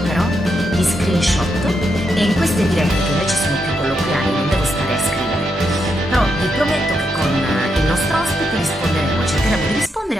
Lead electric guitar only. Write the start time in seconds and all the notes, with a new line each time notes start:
0.05 A5
0.47 G5
0.73 F5
1.27 A5
1.68 C6
2.08 B5
2.36 A5
2.90 E5
3.29 G5
3.69 E5
3.97 D5
4.51 E5
6.14 G5
6.53 B5
6.94 G5
7.21 E5
7.74 G5
8.28 G5
8.55 F5
8.83 E5
9.36 B5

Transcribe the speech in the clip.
Però li screenshotto e in queste dirette che invece sono più colloquiali e non devo stare a scrivere, però vi prometto che con eh, il nostro ospite risponderemo e cercheremo di rispondere